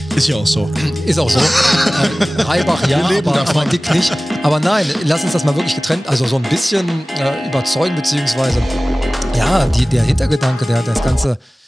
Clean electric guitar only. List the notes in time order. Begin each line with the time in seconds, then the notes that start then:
1.28 C4 D#4 F4 G#4
1.72 C4 D#4 F4 G#4
2.57 C4 D#4 F4 G#4
2.89 C4 D#4 F4 G#4
3.86 C4 D#4 F4 G#4
4.30 C4 D#4 F4 G#4
5.15 C4 D#4 F4 G#4
5.59 C4 D#4 F4 G#4
6.44 C4 D#4 F4 G#4
7.08 C4 D#4 F4 G#4
7.20 C4 D#4 F4 G#4
7.52 C4 D#4 F4 G#4
7.85 C4 D#4 F4 G#4
8.17 C4 D#4 F4 G#4
8.49 C4 D#4 F4 G#4
9.02 C4 D#4 F4 G#4
9.46 C4 D#4 F4 G#4